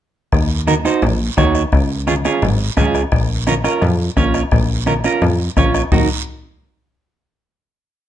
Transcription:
0.32 analog synth bass D#2, bombo low, bombo rim, high conga, long guiro
0.67 clean electric guitar D#4 F#4 A#4, bombo rim, high conga, short guiro
0.85 clean electric guitar D#4 F#4 C5, bombo rim, short guiro
1.02 analog synth bass A#1, bombo rim, high conga, low conga, long guiro
1.37 analog synth bass D#2, clean electric guitar D#4 F#4 C#5, bombo low, bombo rim, high conga, short guiro
1.55 bombo rim, short guiro
1.72 analog synth bass C#2, bombo low, bombo rim, high conga, long guiro
2.07 clean electric guitar C#4 F4 G#4, bombo rim, high conga, short guiro
2.25 clean electric guitar C#4 F4 G#4, bombo rim, short guiro
2.42 analog synth bass G#1, bombo rim, high conga, low conga, long guiro
2.77 analog synth bass C#2, clean electric guitar C#4 F4 G#4, bombo low, bombo rim, high conga, low conga, short guiro
2.94 bombo rim, short guiro
3.12 analog synth bass A#1, bombo low, bombo rim, long guiro
3.47 clean electric guitar C#4 F4 A#4, bombo rim, high conga, short guiro
3.64 clean electric guitar C#4 F4 A#4, bombo rim, short guiro
3.82 analog synth bass F2, bombo rim, high conga, low conga, long guiro
4.17 analog synth bass A#1, clean electric guitar C#4 F4 C#5, bombo low, bombo rim, high conga, short guiro
4.34 bombo rim, short guiro
4.51 analog synth bass A#1, bombo low, bombo rim, high conga, low conga, long guiro
4.86 clean electric guitar C#4 F4 A#4, bombo rim, high conga, short guiro
5.04 clean electric guitar C#4 F4 A#4, bombo rim, short guiro
5.22 analog synth bass F2, bombo rim, high conga, low conga, long guiro
5.57 analog synth bass A#1, clean electric guitar C#4 F4 C#5, bombo low, bombo rim, high conga, short guiro
5.74 bombo rim, short guiro
5.92 analog synth bass D#2, clean electric guitar D#4 F#4 A#4, bombo low, low conga, long guiro

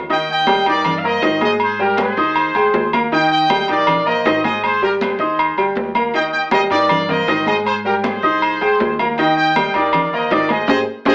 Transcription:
Already playing: upright bass D#2
0.10 upright piano D#3 D#4 D#5, trumpet section D#5 G5, high conga, low agogo
0.29 trumpet section D#5 G5, high conga
0.47 upright piano G3 G4 G5, high conga, low timbale, low agogo
0.66 upright bass G2, upright piano D#4 G5, trumpet section A#4 D5, high conga, low agogo
0.85 high conga, low conga, low agogo
0.98 trumpet section F5
1.04 upright piano A#3 A#4 A#5, trumpet section C5 D#5, high conga
1.22 upright bass G#2, upright piano D#3 D#4 D#5, high conga, low timbale, low agogo
1.41 upright piano G#3 G#4 G#5, trumpet section C5 D#5, high conga, low agogo
1.60 trumpet section G#4 C5, high conga, low agogo
1.79 upright piano G3 G4 G5, trumpet section G4 A#4, high conga
1.97 trumpet section G#4 C5, high conga, low timbale, low agogo
2.17 upright bass D#2, upright piano D#4 D#5 D#6, high conga
2.36 high conga, low agogo
2.55 upright bass D2, upright piano G#3 G#4 G5, high conga, low agogo
2.74 upright bass D#2, high conga, low timbale
2.93 upright piano A#3 A#4 A#5, high conga, low agogo
3.12 upright piano D#3 D#4 D#5, trumpet section D#5 G5, high conga, low agogo
3.31 trumpet section D#5 G5, high conga
3.50 upright piano G3 G4 G5, high conga, low timbale, low agogo
3.68 upright bass A#1, upright piano D#4 G5, trumpet section A#4 D5, high conga, low agogo
3.87 high conga, low conga, low agogo
4.06 upright piano A#3 A#4 A#5, trumpet section C5 D#5, high conga
4.25 upright bass G#1, upright piano D#3 D#4 D#5, high conga, low timbale, low agogo
4.44 upright piano G#3 G#4 G#5, trumpet section C5 D#5, high conga, low agogo
4.63 trumpet section G#4 C5, high conga, low agogo
4.82 upright piano G3 G4 G5, trumpet section G4 A#4, high conga
5.01 trumpet section G#4 C5, high conga, low timbale, low agogo
5.19 upright bass D#2, upright piano D#4 D#5 D#6, high conga
5.39 high conga, low agogo
5.57 upright bass D2, upright piano G3 G4 G5, high conga, low agogo
5.75 upright bass D#2, high conga, low timbale
5.95 upright piano A#3 A#4 A#5, high conga, low agogo
6.14 upright piano D#3 D#4 D#5, trumpet section D#5 G5, high conga, low agogo
6.33 trumpet section D#5 G5, high conga
6.51 upright piano G3 G4 G5, trumpet section A#4 D#5, high conga, low timbale, low agogo
6.70 upright bass G2, upright piano D#4 G5, trumpet section A#4 D5, high conga, low agogo
6.89 high conga, low conga, low agogo
7.09 upright piano A#3 A#4 A#5, trumpet section C5 D#5, high conga, low conga
7.27 upright bass G#2, upright piano D#3 D#4 D#5, high conga, low timbale, low agogo
7.46 upright piano G#3 G#4 G#5, trumpet section C5 D#5, high conga, low agogo
7.66 trumpet section G#4 C5, high conga, low agogo
7.84 upright piano G3 G4 G5, trumpet section G4 A#4, high conga
8.03 trumpet section G#4 C5, high conga, low timbale, low agogo
8.23 upright bass C2, upright piano D#4 D#5 D#6, high conga
8.42 high conga, low agogo
8.61 upright bass D2, upright piano G#3 G#4 G5, high conga, low agogo
8.80 upright bass D#2, high conga, low timbale
8.99 upright piano A#3 A#4 A#5, high conga, low agogo
9.17 upright piano D#3 D#4 D#5, trumpet section D#5 G5, high conga, low agogo
9.37 trumpet section D#5 G5, high conga
9.56 upright piano G3 G4 G5, high conga, low timbale, low agogo
9.74 upright bass D#2, upright piano D#4 G5, trumpet section A#4 D5, high conga, low agogo
9.93 high conga, low conga, low agogo
10.12 upright piano A#3 A#4 A#5, trumpet section C5 D#5, high conga
10.30 upright bass G#1, upright piano D#3 D#4 D#5, trumpet section A#4 D5, high conga, low timbale, low agogo
10.49 upright piano G#3 G#4 G#5, trumpet section C5 D#5, high conga, low agogo
10.68 upright bass G#1, upright piano G4 G#4 C5, trumpet section G#4 C5 D#5, high conga, high timbale
11.05 upright bass G#1, upright piano G4 G#4 C5, trumpet section G#4 C5 D#5, high conga, high timbale

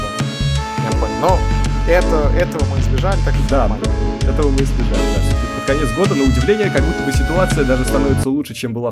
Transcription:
Already playing: felt piano A3 C#4 E4 G#4 A4, harmonica D#5
0.19 harmonica C#5, snare, ride
0.40 upright bass C#2
0.55 harmonica A4, ride
0.78 snare
0.89 felt piano A3 C#4, kick, ride
0.94 felt piano E4 A4
1.29 upright bass F#1, kick, ride
1.51 snare
1.64 snare, ride
1.98 felt piano A3 C#4, ride
2.03 felt piano E4 A4
2.24 upright bass F#1
2.40 snare
2.59 upright bass F#2, ride
2.76 upright bass F#1, snare
2.98 snare
3.12 ride
3.34 snare
3.49 upright bass E1, ride
3.82 upright bass F#1, felt piano A3 C#4, kick, ride
3.87 felt piano E4 G#4
4.21 upright bass F#1, kick, ride
4.42 ride
4.58 snare, ride
4.80 snare
4.91 felt piano A3 C#4, open hi-hat
4.96 felt piano E4 G#4, harmonica E5
5.16 upright bass F#1
5.31 harmonica D#5, kick, ride
5.68 upright bass E1, ride
6.04 harmonica E5, snare, ride
6.26 upright bass C#2
6.41 harmonica F#5, ride
6.63 snare
6.74 felt piano A3 C#4, kick, ride
6.79 felt piano E4 G#4
7.14 upright bass F#1, kick, ride
7.36 snare
7.50 snare, ride
7.85 felt piano A3 C#4, ride
7.90 felt piano E4 A4
8.08 upright bass F#1

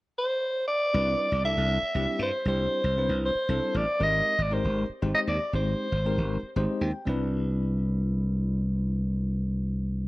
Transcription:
0.18 soprano saxophone C5
0.68 soprano saxophone D5
0.94 slap bass C2, tine electric piano G3 C4 D4 E4 B4
1.32 slap bass C2
1.44 tine electric piano G3 C4 D4 E4 A4, soprano saxophone E5
1.57 slap bass C2
1.83 muted slap bass stroke
1.95 slap bass C2, tine electric piano G3 C4 D4 E4 G4
2.19 slap bass G2, soprano saxophone C5
2.45 slap bass C2, tine electric piano G3 C4 D4 E4 G4, soprano saxophone C5
2.84 slap bass C2
2.97 tine electric piano G3 C4 D4 E4 B4
3.09 slap bass C2
3.26 soprano saxophone C5
3.49 slap bass C2, tine electric piano G3 C4 D4 E4 A4
3.74 slap bass A1, soprano saxophone D5
3.99 slap bass G#1, tine electric piano G#3 C4 D#4 G4 A#4, soprano saxophone D#5
4.38 slap bass G#1, soprano saxophone D5
4.51 tine electric piano G#3 C4 D#4 G4 A#4, soprano saxophone C5
4.64 slap bass G#1
4.89 muted slap bass stroke
5.02 slap bass G#1, tine electric piano G#3 C4 D#4 G4 C5
5.14 soprano saxophone D#5
5.27 slap bass D#2, soprano saxophone D5
5.53 slap bass G#1, tine electric piano G#3 C4 D#4 G4 C5, soprano saxophone C5
5.92 slap bass G#1
6.05 tine electric piano G#3 C4 D#4 G4 A#4
6.18 slap bass G#1
6.43 muted slap bass stroke
6.56 slap bass G#1, tine electric piano G#3 C4 D#4 G4 C5 D#5
6.81 slap bass D#2, tine electric piano G5
7.05 slap bass C2, tine electric piano G3 C4 D4 E4
7.09 tine electric piano B4

